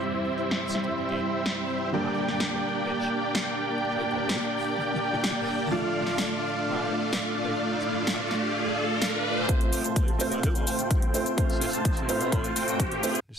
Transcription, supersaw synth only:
\new Staff \with { instrumentName = "Supersaw synth" } { \time 4/4 \key f \major \tempo 4 = 127 <g c' e' c'' e''>1 | <bes d' g' d'' g''>1~ | <bes d' g' d'' g''>1 | <a d' f' d'' f''>1~ |
<a d' f' d'' f''>1 | <a c' f' c'' f''>8. <a c' f' c'' a''>8. <a c' f' c'' f''>4 <a c' f' c'' g''>8. <a c' f' c'' g''>8 r16 | <a c' f' c'' f''>8. <a c' f' c'' a''>8. <a c' f' c'' f''>4 <a c' f' c'' g''>8. <a c' f' c'' g''>8 r16 | }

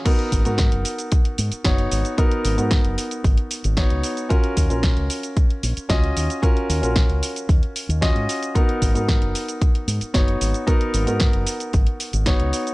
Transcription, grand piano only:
\new Staff \with { instrumentName = "Grand piano" } { \time 4/4 \key gis \dorian \tempo 4 = 113 <b dis' fis' ais'>8. <b dis' fis' ais'>2~ <b dis' fis' ais'>16 <b dis' fis' cis''>4 | <b dis' fis' ais'>8. <b dis' fis' ais'>2~ <b dis' fis' ais'>16 <b dis' fis' cis''>4 | <cis' eis' fis' ais'>8. <cis' eis' fis' ais'>2~ <cis' eis' fis' ais'>16 <cis' eis' fis' dis''>4 | <cis' eis' fis' ais'>8. <cis' eis' fis' ais'>2~ <cis' eis' fis' ais'>16 <cis' eis' fis' dis''>4 |
<b dis' fis' ais'>8. <b dis' fis' ais'>2~ <b dis' fis' ais'>16 <b dis' fis' cis''>4 | <b dis' fis' ais'>8. <b dis' fis' ais'>2~ <b dis' fis' ais'>16 <b dis' fis' cis''>4 | }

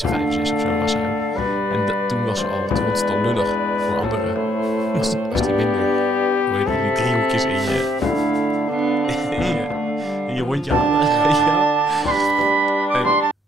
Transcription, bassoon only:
\new Staff \with { instrumentName = "Bassoon" } { \clef bass \time 4/4 \key d \dorian \tempo 4 = 90 d2 g,2 | e,2 a,2 | g,4. r8 c2 | d2.~ d8 r8 |
d2 g2 | }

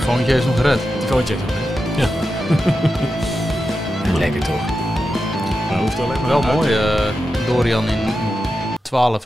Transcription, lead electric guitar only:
\new Staff \with { instrumentName = "Lead electric guitar" } { \time 4/4 \key a \minor \tempo 4 = 164 c''2. r4 | c''8. d''8. e''8 e''8 d''8 e''4 | e''2. r4 | g''8. a''8. bes''8 c'''8 a''4 g''8 |
a''2 r2 | c''8. d''8. e''8 a''2 | }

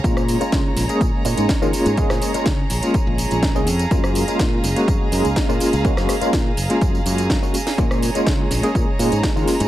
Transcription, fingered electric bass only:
\new Staff \with { instrumentName = "Fingered electric bass" } { \clef bass \time 4/4 \key ais \phrygian \tempo 4 = 124 ais,8. r16 cis16 r16 ais,,16 r16 ais,16 r16 ais,16 gis,16 r16 dis16 r16 gis,16 | r16 ais,16 r8 cis16 r16 ais,,16 r8 ais,,16 r16 ais,,8. eis,16 r16 | fis,8. r16 ais,16 r16 fis,,16 r16 fis,16 r16 fis,16 cis,16 r16 ais,16 r16 cis,16 | r16 fis,16 r8 ais,16 r16 fis,,16 r16 fis,16 r16 fis,8. r8. |
ais,8. r16 cis16 r16 ais,,16 r16 ais,16 r16 ais,16 gis,16 r16 dis16 r16 gis,16 | }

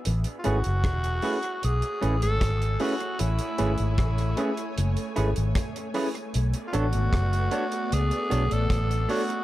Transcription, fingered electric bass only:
\new Staff \with { instrumentName = "Fingered electric bass" } { \clef bass \time 4/4 \key a \major \tempo 4 = 76 a,,16 r16 gis,,16 fis,,16 e,,8 r8 b,,16 r16 a,,16 gis,,16 gis,,8 r8 | a,,16 r16 gis,,16 gis,,16 a,,8 r8 fis,,16 r16 gis,,16 gis,,16 r4 | b,,16 r16 a,,16 gis,,16 fis,,8 r8 cis,16 r16 b,,16 a,,16 a,,8 r8 | }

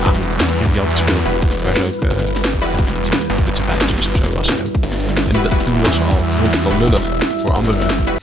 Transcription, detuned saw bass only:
\new Staff \with { instrumentName = "Detuned saw bass" } { \clef bass \time 4/4 \key e \minor \tempo 4 = 176 e,,4 e,2~ e,8 e,,8 | e,,4 r4 g,,4. e,,8 | e,,4 r8 g,,2~ g,,8 | e,,4 r4 g,,4. e,,8 |
e,,4 e,2~ e,8 e,,8 | e,,4 r4 g,,4. e,,8 | }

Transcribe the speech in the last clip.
avond triviant gespeeld, waar ze ook eh, met z'n met z'n vijf, zes of zo was zij ook. En toen was ze al, toen vond ze het al lullig voor anderen.